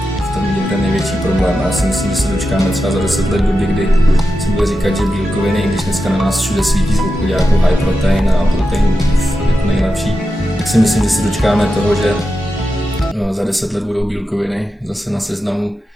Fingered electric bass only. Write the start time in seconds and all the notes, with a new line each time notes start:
Already playing: B1
0.19 C#2
0.79 C#2
0.99 C#2
1.39 C#2
1.79 C#2
2.19 C#2
2.59 C#2
2.99 E1
3.39 F#1
3.99 F#1
4.19 F#1
4.99 F#1
5.39 F#1
5.79 F#1
6.19 B1
6.59 C#2
7.19 C#2
7.39 C#2
7.79 C#2
8.19 C#2
8.59 C#2
8.99 C#2
9.40 E1
9.79 F#1
10.39 F#1
10.59 F#1
10.99 F#1
11.39 F#1
11.79 F#1
12.19 F#1
12.59 B1
12.99 C#2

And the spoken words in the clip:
v tom vidím ten největší problém. A já si myslím, že se dočkáme třeba za 10 let doby, kdy se bude říkat, že bílkoviny, i když dneska na nás všude svítí z obchodáku high protein a protein je jako nejlepší, tak si myslím, že se dočkáme toho, že eh, za 10 let budou bílkoviny zase na seznamu